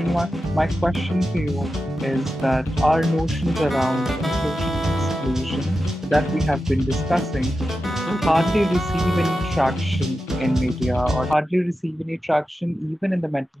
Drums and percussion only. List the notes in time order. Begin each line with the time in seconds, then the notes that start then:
0.06 snare, closed hi-hat
0.17 closed hi-hat, high conga, shekere
0.32 snare, closed hi-hat
0.43 kick, open hi-hat, low conga, shekere
0.58 kick, snare
0.69 kick, snare, closed hi-hat, shekere
0.85 kick
0.95 snare, closed hi-hat, high conga, low conga, shekere
1.11 closed hi-hat
1.22 closed hi-hat, high conga, shekere
1.37 kick, closed hi-hat
1.48 open hi-hat, low conga, shekere
1.61 snare, closed hi-hat, high conga
1.74 kick, closed hi-hat, high conga, shekere
1.90 closed hi-hat
1.98 snare, closed hi-hat, high conga, shekere
2.13 snare, closed hi-hat, high conga
2.25 closed hi-hat, high conga, shekere
2.40 snare, closed hi-hat, low conga
2.51 kick, closed hi-hat, low conga, shekere
2.66 kick, snare, closed hi-hat, low conga
2.77 kick, snare, closed hi-hat, low conga, shekere
2.92 closed hi-hat, shekere
3.03 snare, closed hi-hat, high conga, shekere
3.18 kick, closed hi-hat, shekere
3.28 closed hi-hat, shekere
3.42 snare, closed hi-hat, high conga, shekere
3.56 closed hi-hat, shekere
3.68 closed hi-hat, high conga, shekere
3.73 snare
3.81 closed hi-hat, shekere
3.97 shekere
4.06 kick, snare, closed hi-hat, high conga, shekere
4.20 low conga, shekere
4.24 snare
4.31 kick, closed hi-hat, high conga, shekere
4.47 closed hi-hat, shekere
4.58 kick, closed hi-hat, shekere
4.72 kick, snare, closed hi-hat, shekere
4.84 kick, snare, closed hi-hat, low conga, shekere
4.99 snare, closed hi-hat, high conga, shekere
5.09 closed hi-hat, high conga, shekere
5.24 kick, snare, closed hi-hat, shekere
5.36 closed hi-hat, shekere
5.50 snare, closed hi-hat, high conga, shekere
5.62 snare, open hi-hat, shekere
5.76 snare, high conga, low conga, shekere
5.87 closed hi-hat, shekere
6.02 closed hi-hat, high conga, shekere
6.13 kick, snare, closed hi-hat, high conga, shekere
6.28 snare, closed hi-hat, low conga, shekere
6.40 kick, closed hi-hat, high conga, shekere
6.55 closed hi-hat, shekere
6.66 kick, closed hi-hat, shekere
6.81 kick, shekere
6.92 kick, snare, closed hi-hat, low conga, shekere
7.06 snare, closed hi-hat, shekere
7.16 closed hi-hat, high conga, shekere
7.32 kick, snare, closed hi-hat, shekere
7.43 closed hi-hat, shekere
7.58 snare, closed hi-hat, high conga, shekere
7.70 closed hi-hat, shekere
7.84 snare, closed hi-hat, high conga, shekere
7.96 closed hi-hat, shekere
8.10 high conga, shekere
8.22 kick, snare, closed hi-hat, high conga, shekere
8.36 snare, low conga, shekere
8.47 kick, closed hi-hat, high conga, shekere
8.62 closed hi-hat, shekere
8.74 kick, closed hi-hat, shekere
8.88 kick, closed hi-hat, shekere
8.99 kick, closed hi-hat, low conga, shekere
9.14 snare, closed hi-hat, high conga, shekere
9.25 snare, closed hi-hat, high conga, shekere
9.40 kick, closed hi-hat, shekere
9.51 snare, closed hi-hat, shekere
9.66 snare, closed hi-hat, high conga, shekere
9.76 open hi-hat, shekere
9.91 high conga, low conga, shekere
10.02 closed hi-hat, shekere
10.18 closed hi-hat, shekere
10.29 kick, snare, closed hi-hat, high conga, shekere
10.44 snare, closed hi-hat, low conga, shekere
10.56 kick, closed hi-hat, high conga, shekere
10.70 closed hi-hat, shekere
10.82 kick, closed hi-hat, high conga, shekere
10.97 kick, shekere
11.07 kick, closed hi-hat, low conga, shekere
11.22 snare, closed hi-hat, shekere